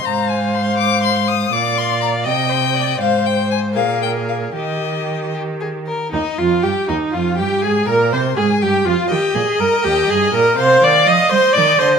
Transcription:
X:1
M:6/8
L:1/16
Q:3/8=81
K:Eb
V:1 name="Violin"
b2 a2 c'2 d'2 c'2 e'2 | d'2 c'2 b2 g6 | f2 g2 a2 f2 g2 f2 | e6 z6 |
e2 f2 g2 e2 f2 g2 | a2 b2 c'2 a2 g2 f2 | g2 a2 b2 g2 a2 b2 | c'2 d'2 e'2 c'2 d'2 c'2 |]
V:2 name="Viola"
c12 | d6 e2 c2 d2 | c6 B6 | G8- G z3 |
E2 F2 G2 E2 F2 G2 | A2 B2 c2 A2 G2 F2 | G2 A2 B2 G2 A2 B2 | c2 d2 e2 c2 d2 c2 |]
V:3 name="Violin"
f12 | f6 e6 | c6 A6 | G6 G2 A2 B2 |
E2 F2 G2 E2 F2 G2 | A2 B2 c2 A2 G2 F2 | e12 | f6 e6 |]
V:4 name="Cello" clef=bass
A,,12 | B,,6 C,6 | A,,6 B,,6 | E,8- E,2 z2 |
E,,2 F,,2 G,,2 E,,2 F,,2 G,,2 | A,,2 B,,2 C,2 A,,2 G,,2 F,,2 | E,2 B,,2 G,,2 E,,2 G,,2 B,,2 | C,2 E,2 F,2 G,2 E,2 D,2 |]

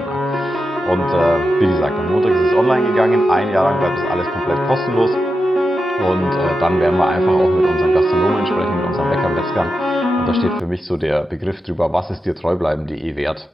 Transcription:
X:1
M:4/4
L:1/16
Q:1/4=69
K:Db
V:1 name="Viola"
D, F E F D, F G D A, G F G A, G A C | D, F E F D, F G D G D F E D, F G D | G, G F G E C A, F, D, F E F D _C B, A, |]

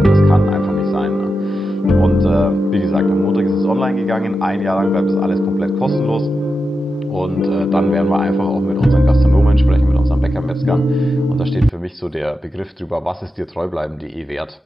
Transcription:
X:1
M:4/4
L:1/16
Q:"Swing 16ths" 1/4=82
K:Gm
V:1 name="Soft synth lead"
G12 z4 | z16 | z16 | z16 |]
V:2 name="Tine electric piano"
[G,DFAc]6- [G,DFAc] z3 [G,DFAc]6 | [G,DFAB]6- [G,DFAB] z3 [G,DFAB]6 | [D,D=EF_Ac]6- [D,DEFAc] z [G,DFA=B]2 [G,DFAB]6 | [C,B,DE=Bc]6- [C,_B,DE=Bc] z3 [C,_B,DEA]6 |]
V:3 name="Upright bass" clef=bass
G,,,2 z8 F,,,3 z3 | z16 | z16 | C,,8 z6 z B,,, |]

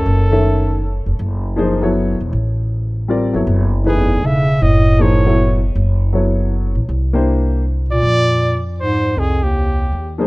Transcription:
X:1
M:3/4
L:1/8
Q:"Swing" 1/4=158
K:F#dor
V:1 name="Trumpet"
A4- A z | z6 | z6 | z2 G2 e2 |
d2 c3 z | z6 | z4 z =d- | [K:Fdor] d3 z c2 |
A G4 z |]
V:2 name="Grand piano"
[A,CFBd] [D,A,Ace]3 z2 | z2 [^E,^A,DG^B] [F,=B,=E=Ac]2 z | z4 [=G,^B,^E^A=d] [F,=B,=E=Ac]- | [F,B,EAc] z [E,A,DGB]3 z |
z2 [^E,^A,DG^B] [F,=B,=E=Ac]2 z | z2 [F,B,EAc]3 z | z [_B,=DE=G=c]3 z2 | [K:Fdor] z6 |
z4 z [F,B,EAc] |]
V:3 name="Bass clarinet" clef=bass
F,,4- F,, z | z6 | z6 | z2 E,,2 C,2 |
A,,2 A,,3 z | z6 | z4 z _B,,- | [K:Fdor] B,,3 z A,,2 |
F,, E,,4 z |]
V:4 name="Upright bass" clef=bass
F,,,4- F,,, ^E,,, | F,,,4- F,,, E,,, | A,,,4- A,,, =G,,, | F,,,4 E,,,2 |
F,,,6 | F,,,4- F,,, A,,, | =C,,6 | [K:Fdor] F,,6 |
C,,4 E,,2 |]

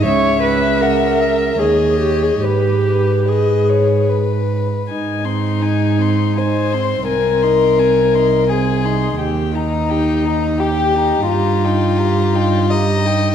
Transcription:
X:1
M:3/4
L:1/16
Q:1/4=84
K:G#m
V:1 name="Violin"
e8 c4 | B8- B3 z | [K:Ab] a2 c'2 a2 c'2 a2 c'2 | a2 c'2 a2 c'2 a2 c'2 |
g2 b2 g2 b2 g2 b2 | b2 g2 b2 g2 b2 g2 |]
V:2 name="Violin"
e4 f2 e2 d4 | B4 d2 c2 B4 | [K:Ab] z2 E6 c4 | B8 A4 |
z2 E6 G4 | F8 e4 |]
V:3 name="Viola"
c2 B2 A4 G2 =G ^G | =G4 ^G4 z4 | [K:Ab] E2 C2 E2 C2 E2 C2 | C2 E2 C2 E2 C2 E2 |
G2 E2 G2 E2 G2 E2 | G2 E2 G2 E2 G2 E2 |]
V:4 name="Cello" clef=bass
C,,8 D,,4 | G,,8- G,,3 z | [K:Ab] A,,12 | C,,12 |
E,,12 | G,,12 |]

